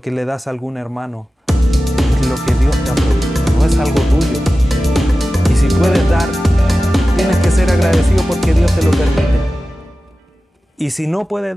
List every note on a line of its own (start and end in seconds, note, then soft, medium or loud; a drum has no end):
1.48 2.70 E3 medium
1.48 2.70 A#3 medium
1.48 5.17 A#3 medium
1.48 2.70 C4 medium
1.48 2.70 D4 medium
1.48 2.71 A4 loud
1.48 5.17 E5 medium
1.48 3.45 A5 medium
1.48 9.13 D6 medium
1.48 kick loud
1.48 closed hi-hat medium
1.48 ride medium
1.48 cabasa medium
1.62 closed hi-hat soft
1.62 cabasa soft
1.73 2.06 C2 loud
1.73 open hi-hat loud
1.87 closed hi-hat medium
1.87 cabasa medium
1.98 kick loud
1.98 snare loud
1.98 closed hi-hat medium
1.98 ride medium
1.98 cabasa medium
2.11 2.20 C2 loud
2.11 closed hi-hat soft
2.11 cabasa soft
2.23 open hi-hat loud
2.37 closed hi-hat medium
2.37 cabasa medium
2.48 2.81 C2 medium
2.48 kick loud
2.48 closed hi-hat medium
2.48 ride medium
2.48 cabasa medium
2.62 closed hi-hat soft
2.62 cabasa soft
2.72 3.19 E3 medium
2.72 3.20 A#3 medium
2.72 3.20 C4 medium
2.72 3.20 D4 medium
2.72 3.20 A4 medium
2.72 cross-stick medium
2.72 open hi-hat loud
2.86 2.94 C2 loud
2.86 closed hi-hat medium
2.86 cabasa medium
2.97 kick loud
2.97 snare loud
2.97 closed hi-hat medium
2.97 ride medium
2.97 cabasa medium
3.11 3.20 G4 medium
3.11 cross-stick medium
3.11 closed hi-hat soft
3.11 cabasa soft
3.21 3.44 E3 medium
3.21 3.44 A#3 medium
3.21 3.44 C4 medium
3.21 3.44 D4 medium
3.21 3.83 E4 loud
3.21 3.44 A#4 medium
3.21 open hi-hat loud
3.36 3.44 C2 medium
3.36 cross-stick medium
3.36 closed hi-hat medium
3.36 cabasa medium
3.46 4.68 E3 medium
3.46 4.68 A#3 medium
3.46 4.68 C4 medium
3.46 4.69 D4 medium
3.46 4.69 A4 loud
3.46 kick loud
3.46 closed hi-hat medium
3.46 ride medium
3.46 cabasa medium
3.60 open hi-hat medium
3.60 cabasa soft
3.72 4.05 C2 loud
3.72 open hi-hat loud
3.85 4.07 E4 medium
3.85 closed hi-hat medium
3.85 cabasa medium
3.97 kick loud
3.97 snare loud
3.97 closed hi-hat medium
3.97 ride medium
3.97 cabasa medium
4.10 4.19 C2 loud
4.10 closed hi-hat soft
4.10 cabasa soft
4.21 4.43 D4 medium
4.21 snare soft
4.21 open hi-hat loud
4.35 closed hi-hat medium
4.35 cabasa medium
4.46 4.79 C2 medium
4.46 kick loud
4.46 closed hi-hat medium
4.46 ride medium
4.46 cabasa medium
4.60 closed hi-hat soft
4.60 cabasa soft
4.71 5.18 E3 medium
4.71 5.18 A#3 medium
4.71 5.18 C4 medium
4.71 5.26 D4 loud
4.71 5.18 D4 medium
4.71 5.18 A4 medium
4.71 cross-stick medium
4.71 open hi-hat loud
4.84 4.93 C2 loud
4.84 closed hi-hat medium
4.84 cabasa medium
4.96 kick loud
4.96 snare loud
4.96 closed hi-hat medium
4.96 ride medium
4.96 cabasa medium
5.09 cross-stick medium
5.09 closed hi-hat soft
5.09 cabasa soft
5.20 5.43 F3 medium
5.20 5.43 A3 medium
5.20 5.43 C4 medium
5.20 5.43 D4 medium
5.20 9.13 G4 medium
5.20 5.43 A4 medium
5.20 9.13 F5 medium
5.20 9.13 A5 medium
5.20 open hi-hat loud
5.34 5.43 F2 medium
5.34 cross-stick medium
5.34 closed hi-hat medium
5.34 cabasa medium
5.45 6.66 F3 loud
5.45 6.67 A3 medium
5.45 6.67 C4 medium
5.45 6.67 D4 medium
5.45 6.67 G4 loud
5.45 kick loud
5.45 closed hi-hat medium
5.45 ride medium
5.45 cabasa medium
5.59 closed hi-hat soft
5.59 cabasa soft
5.70 6.03 F2 loud
5.70 open hi-hat loud
5.84 closed hi-hat medium
5.84 cowbell loud
5.84 cabasa medium
5.95 kick loud
5.95 snare loud
5.95 closed hi-hat medium
5.95 ride medium
5.95 cabasa medium
6.09 6.17 F2 loud
6.09 closed hi-hat soft
6.09 cabasa soft
6.20 open hi-hat loud
6.33 closed hi-hat medium
6.33 cabasa medium
6.45 6.78 F2 medium
6.45 kick loud
6.45 closed hi-hat medium
6.45 ride medium
6.45 cabasa medium
6.58 closed hi-hat soft
6.58 cowbell medium
6.58 cabasa soft
6.69 7.16 F3 medium
6.69 7.16 A3 medium
6.69 7.16 C4 medium
6.69 7.16 D4 medium
6.69 7.17 G4 medium
6.69 cross-stick medium
6.69 open hi-hat loud
6.83 6.92 F2 loud
6.83 closed hi-hat medium
6.83 cabasa medium
6.94 kick loud
6.94 snare loud
6.94 closed hi-hat medium
6.94 ride medium
6.94 cabasa medium
7.08 cross-stick medium
7.08 closed hi-hat soft
7.08 cabasa soft
7.18 7.41 F3 medium
7.18 7.41 A3 medium
7.18 7.41 C4 medium
7.18 7.41 D4 medium
7.18 7.41 A4 medium
7.18 open hi-hat loud
7.18 cowbell loud
7.33 7.41 F2 medium
7.33 cross-stick medium
7.33 closed hi-hat medium
7.33 cabasa medium
7.42 8.64 F3 loud
7.42 8.65 A3 medium
7.42 8.65 C4 medium
7.42 8.65 D4 medium
7.42 8.65 G4 loud
7.42 kick loud
7.42 closed hi-hat medium
7.42 ride medium
7.42 cabasa medium
7.57 open hi-hat medium
7.57 cabasa soft
7.68 8.01 F2 loud
7.68 open hi-hat loud
7.82 closed hi-hat soft
7.82 cowbell loud
7.82 cabasa medium
7.93 kick loud
7.93 snare loud
7.93 closed hi-hat medium
7.93 ride medium
7.93 cabasa medium
8.07 8.15 F2 loud
8.07 closed hi-hat soft
8.07 cabasa soft
8.18 snare soft
8.18 open hi-hat loud
8.32 closed hi-hat soft
8.32 cabasa medium
8.43 8.76 F2 medium
8.43 kick loud
8.43 closed hi-hat medium
8.43 ride medium
8.43 cabasa medium
8.56 closed hi-hat soft
8.56 cowbell medium
8.56 cabasa soft
8.68 cross-stick medium
8.68 open hi-hat loud
8.81 8.90 F2 loud
8.81 9.17 F3 medium
8.81 9.17 A3 medium
8.81 9.17 C4 medium
8.81 9.17 D4 medium
8.81 9.18 G4 loud
8.81 closed hi-hat medium
8.81 cabasa medium
8.93 kick loud
8.93 snare loud
8.93 closed hi-hat medium
8.93 ride medium
8.93 cabasa medium
9.06 cross-stick medium
9.06 closed hi-hat soft
9.06 cabasa soft
9.16 9.41 C2 loud
9.16 9.36 E3 medium
9.16 9.36 A#3 medium
9.16 9.37 C4 medium
9.16 9.37 D4 medium
9.16 9.37 A4 loud
9.16 kick loud
9.16 cowbell loud